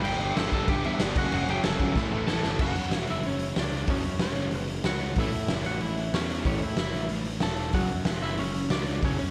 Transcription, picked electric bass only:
0.04 0.15 G1 medium
0.20 0.30 G1 loud
0.37 0.47 G1 medium
0.52 0.62 G1 medium
0.68 0.78 G1 loud
0.86 0.96 E2 medium
1.02 1.11 G1 medium
1.16 1.26 F#1 medium
1.33 1.43 F#1 medium
1.49 1.59 F#1 loud
1.66 1.76 F#1 medium
1.80 1.90 G1 medium
1.95 2.06 A1 loud
2.13 2.23 A1 loud
2.29 2.39 A1 medium
2.45 2.55 G1 medium
2.59 2.73 F#1 medium
2.75 2.90 F#2 medium
2.93 3.06 E1 medium
3.09 3.22 F#1 medium
3.25 3.52 F#1 medium
3.57 3.84 C#2 medium
3.88 4.02 F#1 medium
4.04 4.18 F#2 medium
4.21 4.35 E1 medium
4.37 4.51 F#1 medium
4.52 4.80 F#1 medium
4.85 5.12 C#2 medium
5.16 5.30 A1 medium
5.33 5.47 A2 medium
5.49 5.63 F#1 medium
5.66 5.79 A1 medium
5.82 6.09 A1 loud
6.13 6.41 E2 medium
6.45 6.59 A1 medium
6.61 6.76 A2 medium
6.78 6.92 F#1 medium
6.94 7.08 A1 medium
7.10 7.38 A1 medium
7.42 7.70 E1 medium
7.73 7.88 F#1 medium
7.90 8.04 F#2 medium
8.06 8.20 E1 medium
8.22 8.36 F#1 medium
8.39 8.67 F#1 loud
8.70 8.98 C#2 medium
9.02 9.16 F#1 medium
9.18 9.31 F#2 medium

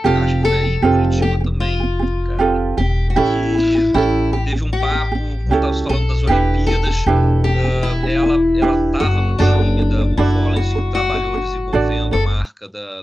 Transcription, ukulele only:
0.04 0.44 C4 medium
0.04 0.44 F4 medium
0.04 0.42 G4 medium
0.04 0.45 A4 medium
0.43 0.65 C4 medium
0.43 0.62 G4 medium
0.63 0.82 C4 soft
0.63 0.81 G4 soft
0.82 1.22 C4 medium
0.82 1.23 F4 medium
0.82 1.20 G4 medium
0.82 1.23 A4 medium
1.21 1.42 C4 medium
1.21 1.39 G4 soft
1.40 1.74 C4 soft
1.40 1.72 G4 soft
1.80 2.01 C4 soft
1.80 1.98 G4 soft
1.99 2.32 C4 medium
1.99 2.31 G4 soft
2.39 2.78 C4 medium
2.39 2.79 F4 medium
2.39 2.76 G4 medium
2.39 2.79 A4 medium
2.77 3.10 C4 medium
2.77 3.09 G4 medium
3.16 3.56 C#4 medium
3.16 3.56 E4 medium
3.16 3.53 G4 medium
3.16 3.56 A4 medium
3.55 3.76 C#4 medium
3.55 3.73 G4 medium
3.75 3.94 C#4 soft
3.75 3.93 G4 soft
3.95 4.34 C#4 medium
3.95 4.35 E4 medium
3.95 4.32 G4 medium
3.95 4.35 A4 medium
4.33 4.54 C#4 soft
4.33 4.51 G4 soft
4.52 4.85 C#4 medium
4.52 4.84 G4 soft
4.91 5.13 C#4 soft
4.91 5.10 G4 soft
5.12 5.44 C#4 medium
5.12 5.43 G4 medium
5.51 5.90 C#4 medium
5.51 5.90 E4 medium
5.51 5.89 G4 medium
5.51 5.91 A4 medium
5.90 6.23 C#4 medium
5.90 6.21 G4 medium
6.29 6.68 D4 medium
6.29 6.69 E4 medium
6.29 6.67 G4 medium
6.29 6.69 B4 medium
6.68 6.89 D4 medium
6.68 6.85 G4 medium
6.86 7.06 D4 soft
6.86 7.05 G4 soft
7.07 7.46 D4 medium
7.07 7.46 E4 medium
7.07 7.45 G4 medium
7.07 7.47 B4 medium
7.46 7.66 D4 soft
7.46 7.63 G4 soft
7.64 7.97 D4 soft
7.64 7.96 G4 soft
8.03 8.25 D4 soft
8.03 8.21 G4 soft
8.22 8.56 D4 medium
8.22 8.54 G4 medium
8.62 9.01 D4 medium
8.62 9.02 E4 medium
8.62 9.01 G4 medium
8.62 9.00 B4 medium
9.00 9.33 D4 medium
9.00 9.32 A4 medium
9.40 9.60 D4 medium
9.40 9.60 F#4 medium
9.40 9.57 A4 medium
9.40 9.58 D5 medium
9.58 9.80 D4 soft
9.58 9.78 A4 soft
9.79 10.00 D4 medium
9.79 9.97 A4 medium
9.98 10.17 D4 soft
9.98 10.16 A4 soft
10.17 10.57 D4 medium
10.17 10.57 F#4 medium
10.17 10.54 A4 medium
10.17 10.55 D5 medium
10.56 10.77 D4 medium
10.56 10.74 A4 soft
10.75 11.08 D4 soft
10.75 11.07 A4 soft
11.14 11.36 D4 soft
11.14 11.33 A4 soft
11.34 11.67 D4 medium
11.34 11.65 A4 medium
11.73 12.12 D4 medium
11.73 12.13 F#4 medium
11.73 12.10 A4 medium
11.73 12.11 D5 medium
12.11 12.45 D4 medium
12.11 12.43 A4 soft

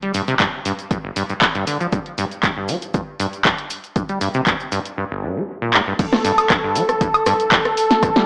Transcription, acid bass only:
0.03 0.12 G3 medium
0.14 0.22 G2 loud
0.28 0.35 C3 loud
0.40 0.47 G2 loud
0.65 0.73 G2 loud
0.91 0.98 G2 medium
1.04 1.11 G1 medium
1.16 1.24 G2 loud
1.30 1.34 G2 medium
1.55 1.65 G2 loud
1.67 1.78 D3 medium
1.80 1.87 F3 medium
1.92 2.00 G2 medium
2.18 2.25 G2 loud
2.43 2.51 G2 medium
2.57 2.70 G2 medium
2.69 2.76 G3 loud
2.94 3.02 G2 medium
3.20 3.27 G2 loud
3.45 3.52 G2 medium
3.96 4.03 G2 medium
4.09 4.19 G3 medium
4.21 4.29 G2 loud
4.35 4.41 C3 loud
4.47 4.54 G2 loud
4.72 4.79 G2 loud
4.97 5.05 G2 medium
5.11 5.24 G1 medium
5.23 5.38 G2 medium
5.36 5.43 A#3 loud
5.62 5.75 A#2 medium
5.74 5.81 G2 loud
5.87 5.94 G2 medium
5.99 6.07 G2 medium
6.25 6.32 G2 loud
6.50 6.57 G2 medium
6.64 6.77 G2 medium
6.76 6.83 G3 loud
7.01 7.08 G2 medium
7.26 7.34 G2 loud
7.52 7.59 G2 medium
8.03 8.10 G2 medium
8.16 8.26 G3 medium

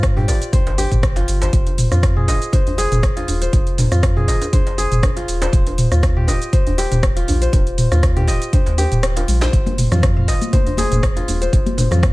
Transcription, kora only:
0.00 1.16 F4 medium
0.00 0.16 G4 loud
0.00 0.53 C5 medium
0.16 0.78 G4 medium
0.28 1.39 D5 medium
0.53 1.41 C5 medium
0.78 2.23 G4 loud
1.17 1.91 F4 medium
1.42 2.53 C5 medium
1.92 3.16 F4 medium
2.17 2.78 G#4 medium
2.28 3.35 D#5 medium
2.53 3.41 C5 medium
2.78 4.14 G#4 loud
3.17 3.91 F4 medium
3.42 4.53 C5 medium
3.92 5.16 F4 medium
4.17 4.78 G#4 medium
4.28 5.35 D#5 medium
4.53 5.41 C5 medium
4.78 6.14 G#4 loud
5.17 5.91 F4 medium
5.42 6.52 C5 medium
5.92 7.16 F4 medium
6.17 6.78 G4 medium
6.28 7.35 D#5 medium
6.53 7.41 C5 medium
6.78 8.16 G4 loud
7.16 7.91 F4 medium
7.42 8.53 C5 medium
7.92 9.16 F4 medium
8.17 8.78 G4 medium
8.28 9.35 D#5 medium
8.53 9.41 C5 medium
8.78 10.19 G4 loud
9.17 9.91 F4 medium
9.42 10.53 C5 medium
9.92 11.16 F4 medium
10.17 11.16 F5 medium
10.28 11.35 D#5 medium
10.53 11.41 C5 medium
10.78 12.12 G#4 loud
11.16 11.91 F4 medium
11.41 12.12 C5 medium
11.91 12.12 F4 medium

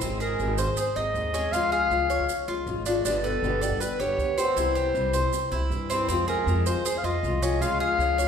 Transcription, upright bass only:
0.01 0.37 G#1 medium
0.39 0.66 G#1 loud
0.67 0.95 G#2 medium
0.96 1.14 G#1 medium
1.15 1.51 D#2 medium
1.52 1.89 C#2 medium
1.90 2.18 C#2 loud
2.19 2.46 C#3 medium
2.48 2.66 C#2 medium
2.67 3.03 G#1 loud
3.05 3.41 G1 medium
3.42 3.70 G1 loud
3.71 3.98 G2 medium
4.00 4.17 G1 medium
4.18 4.55 D2 loud
4.56 4.93 C2 medium
4.95 5.22 C2 loud
5.23 5.50 C3 medium
5.52 5.70 C2 medium
5.70 6.07 G2 medium
6.08 6.45 F2 medium
6.47 6.74 F2 loud
7.04 7.22 F2 medium
7.23 7.59 C2 loud
7.61 7.97 C#2 medium
7.98 8.26 C#2 loud

